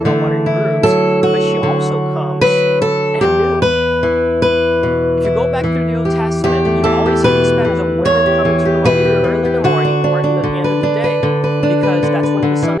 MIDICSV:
0, 0, Header, 1, 2, 480
1, 0, Start_track
1, 0, Tempo, 797872
1, 32, Time_signature, 4, 2, 24, 8
1, 7687, End_track
2, 0, Start_track
2, 0, Title_t, "Steel-string acoustic guitar"
2, 0, Program_c, 0, 25
2, 0, Note_on_c, 0, 52, 60
2, 30, Note_on_c, 0, 50, 69
2, 36, Note_on_c, 0, 57, 47
2, 277, Note_on_c, 0, 64, 47
2, 501, Note_on_c, 0, 69, 100
2, 505, Note_off_c, 0, 52, 0
2, 507, Note_on_c, 0, 54, 63
2, 737, Note_off_c, 0, 69, 0
2, 740, Note_on_c, 0, 66, 96
2, 974, Note_off_c, 0, 50, 0
2, 981, Note_on_c, 0, 50, 61
2, 1450, Note_off_c, 0, 66, 0
2, 1453, Note_on_c, 0, 71, 107
2, 1455, Note_off_c, 0, 54, 0
2, 1462, Note_on_c, 0, 54, 60
2, 1692, Note_off_c, 0, 71, 0
2, 1694, Note_on_c, 0, 69, 101
2, 1913, Note_off_c, 0, 50, 0
2, 1914, Note_off_c, 0, 54, 0
2, 1929, Note_off_c, 0, 69, 0
2, 1931, Note_on_c, 0, 67, 87
2, 1940, Note_on_c, 0, 40, 70
2, 1945, Note_off_c, 0, 57, 0
2, 2175, Note_off_c, 0, 67, 0
2, 2178, Note_on_c, 0, 71, 99
2, 2383, Note_off_c, 0, 64, 0
2, 2424, Note_on_c, 0, 52, 63
2, 2653, Note_off_c, 0, 71, 0
2, 2660, Note_on_c, 0, 71, 88
2, 2907, Note_on_c, 0, 47, 61
2, 3156, Note_on_c, 0, 64, 44
2, 3383, Note_off_c, 0, 52, 0
2, 3390, Note_on_c, 0, 52, 57
2, 3391, Note_off_c, 0, 47, 0
2, 3638, Note_off_c, 0, 71, 0
2, 3641, Note_on_c, 0, 67, 42
2, 3850, Note_off_c, 0, 64, 0
2, 3850, Note_off_c, 0, 67, 0
2, 3871, Note_off_c, 0, 40, 0
2, 3873, Note_on_c, 0, 67, 87
2, 3878, Note_on_c, 0, 40, 68
2, 4002, Note_on_c, 0, 57, 44
2, 4113, Note_on_c, 0, 69, 84
2, 4114, Note_off_c, 0, 52, 0
2, 4121, Note_on_c, 0, 52, 64
2, 4236, Note_off_c, 0, 67, 0
2, 4246, Note_on_c, 0, 67, 45
2, 4355, Note_off_c, 0, 69, 0
2, 4357, Note_on_c, 0, 71, 96
2, 4361, Note_on_c, 0, 47, 66
2, 4593, Note_off_c, 0, 52, 0
2, 4600, Note_off_c, 0, 47, 0
2, 4600, Note_on_c, 0, 52, 58
2, 4835, Note_off_c, 0, 40, 0
2, 4839, Note_off_c, 0, 71, 0
2, 4842, Note_on_c, 0, 40, 68
2, 4846, Note_on_c, 0, 73, 102
2, 4962, Note_off_c, 0, 67, 0
2, 4969, Note_on_c, 0, 67, 44
2, 5076, Note_off_c, 0, 52, 0
2, 5083, Note_on_c, 0, 52, 59
2, 5199, Note_off_c, 0, 67, 0
2, 5206, Note_on_c, 0, 67, 44
2, 5321, Note_on_c, 0, 47, 62
2, 5324, Note_off_c, 0, 73, 0
2, 5327, Note_on_c, 0, 71, 100
2, 5436, Note_off_c, 0, 67, 0
2, 5443, Note_on_c, 0, 67, 44
2, 5551, Note_off_c, 0, 52, 0
2, 5559, Note_on_c, 0, 52, 63
2, 5561, Note_off_c, 0, 47, 0
2, 5677, Note_off_c, 0, 67, 0
2, 5684, Note_on_c, 0, 67, 42
2, 5773, Note_off_c, 0, 67, 0
2, 5799, Note_off_c, 0, 52, 0
2, 5799, Note_on_c, 0, 50, 73
2, 5801, Note_off_c, 0, 71, 0
2, 5802, Note_off_c, 0, 40, 0
2, 5803, Note_off_c, 0, 57, 0
2, 5803, Note_on_c, 0, 66, 82
2, 5924, Note_on_c, 0, 62, 46
2, 6033, Note_off_c, 0, 62, 0
2, 6040, Note_on_c, 0, 62, 63
2, 6151, Note_off_c, 0, 62, 0
2, 6158, Note_on_c, 0, 62, 46
2, 6271, Note_off_c, 0, 50, 0
2, 6278, Note_on_c, 0, 50, 67
2, 6400, Note_off_c, 0, 66, 0
2, 6403, Note_on_c, 0, 71, 48
2, 6509, Note_off_c, 0, 62, 0
2, 6516, Note_on_c, 0, 62, 66
2, 6634, Note_off_c, 0, 71, 0
2, 6641, Note_on_c, 0, 71, 48
2, 6748, Note_off_c, 0, 50, 0
2, 6755, Note_on_c, 0, 50, 69
2, 6873, Note_off_c, 0, 71, 0
2, 6880, Note_on_c, 0, 71, 47
2, 6989, Note_off_c, 0, 62, 0
2, 6996, Note_on_c, 0, 62, 59
2, 7110, Note_off_c, 0, 71, 0
2, 7117, Note_on_c, 0, 71, 47
2, 7229, Note_off_c, 0, 50, 0
2, 7236, Note_on_c, 0, 50, 65
2, 7352, Note_off_c, 0, 71, 0
2, 7359, Note_on_c, 0, 71, 44
2, 7468, Note_off_c, 0, 50, 0
2, 7475, Note_on_c, 0, 50, 63
2, 7595, Note_off_c, 0, 50, 0
2, 7596, Note_on_c, 0, 52, 57
2, 7685, Note_off_c, 0, 62, 0
2, 7687, Note_off_c, 0, 52, 0
2, 7687, Note_off_c, 0, 71, 0
2, 7687, End_track
0, 0, End_of_file